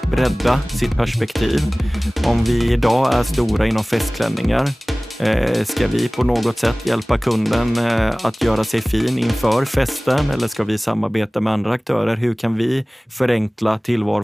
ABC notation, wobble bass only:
X:1
M:4/4
L:1/16
Q:"Swing 16ths" 1/4=136
K:C#phr
V:1 name="Wobble bass" clef=bass
A,,,3 A,,,3 E,,,4 A,, z2 C,,3 | C,,3 C,,3 G,,,4 z3 G,,, z B,,, | z16 | z16 |
z16 | z16 | z16 | z16 |]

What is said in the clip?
bredda sitt perspektiv. Om vi idag är stora inom festklänningar Eh, ska vi på något sätt hjälpa kunden eh, att göra sig fin inför festen eller ska vi samarbeta med andra aktörer? Hur kan vi förenkla tillvaro